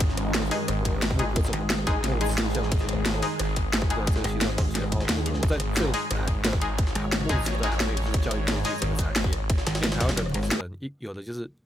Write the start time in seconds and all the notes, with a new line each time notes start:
Already playing: D#3 G#3
0.00 G#1 G#4, kick, closed hi-hat, ride
0.09 snare
0.17 cross-stick, closed hi-hat, ride
0.34 snare, closed hi-hat, ride
0.43 cross-stick
0.51 G#3 D#4 G#4, snare, closed hi-hat, open hi-hat
0.68 G#1, cross-stick, closed hi-hat, ride
0.85 kick, closed hi-hat, ride
1.02 snare, closed hi-hat, ride
1.11 kick, cross-stick
1.19 G#3 D#4 G#4, closed hi-hat, ride
1.36 kick, closed hi-hat, ride
1.45 snare
1.53 G#1, cross-stick, closed hi-hat, ride
1.70 snare, closed hi-hat, ride
1.78 cross-stick
1.87 A1 G#3 D#4 G#4, kick, snare, closed hi-hat, ride
2.04 snare, closed hi-hat, ride
2.12 cross-stick
2.21 G#3 D#4 G#4, closed hi-hat, ride
2.29 snare
2.38 snare, closed hi-hat, ride
2.55 closed hi-hat, ride
2.63 snare
2.72 G#1, kick, closed hi-hat, ride
2.80 snare
2.89 cross-stick, closed hi-hat, ride
3.06 snare, closed hi-hat, ride
3.14 cross-stick
3.23 G#3 D#4 G#4, snare, closed hi-hat, open hi-hat
3.39 G#1, cross-stick, closed hi-hat, ride
3.56 kick, closed hi-hat, ride
3.73 snare, closed hi-hat, ride
3.82 kick, cross-stick
3.90 G#3 D#4 G#4, closed hi-hat, ride
4.07 kick, closed hi-hat, ride
4.16 snare
4.24 G#1, cross-stick, closed hi-hat, ride
4.41 snare, closed hi-hat, ride
4.50 cross-stick
4.58 G#1, kick, snare, closed hi-hat, open hi-hat
4.75 snare, closed hi-hat, ride
4.84 cross-stick
4.92 kick, closed hi-hat, ride
5.00 snare
5.09 D#2, snare, closed hi-hat, ride
5.26 closed hi-hat, ride
5.34 snare
5.43 G#1 C#5, kick, closed hi-hat, ride
5.51 snare
5.60 cross-stick, closed hi-hat, ride
5.77 snare, closed hi-hat, ride
5.85 cross-stick
5.94 G#3 D#4 G#4, snare, closed hi-hat, open hi-hat
6.11 G#1, cross-stick, closed hi-hat, ride
6.28 kick, closed hi-hat, ride
6.45 snare, closed hi-hat, ride
6.53 kick, cross-stick
6.61 G#3 D#4 G#4, closed hi-hat, ride
6.78 kick, closed hi-hat, ride
6.87 snare
6.95 G#1, cross-stick, closed hi-hat, ride
7.12 snare, closed hi-hat, ride
7.21 cross-stick
7.29 A1 G#3 D#4 G#4, kick, snare, closed hi-hat, ride
7.46 snare, closed hi-hat, ride
7.55 cross-stick
7.63 G#3 D#4 G#4, closed hi-hat, ride
7.72 snare
7.80 snare, closed hi-hat, ride
7.97 closed hi-hat, ride
8.06 snare
8.14 G#1, kick, closed hi-hat, ride
8.23 snare
8.31 cross-stick, closed hi-hat, ride
8.48 snare, closed hi-hat, ride
8.56 cross-stick
8.65 G#3 D#4 G#4, snare, closed hi-hat, open hi-hat
8.82 G#1, cross-stick, closed hi-hat, ride
8.99 kick, closed hi-hat, ride
9.16 snare, closed hi-hat, ride
9.24 kick, cross-stick
9.33 closed hi-hat, ride
9.50 kick, closed hi-hat, ride
9.58 snare
9.67 G#1, cross-stick, snare, closed hi-hat, ride
9.75 snare, ride
9.83 snare, closed hi-hat, ride
9.92 cross-stick, snare, ride
10.00 F#1, kick, snare, closed hi-hat, ride
10.09 snare, ride
10.17 snare, closed hi-hat, ride
10.26 cross-stick
10.34 G#1, closed hi-hat, ride
10.43 snare
10.51 snare, closed hi-hat, ride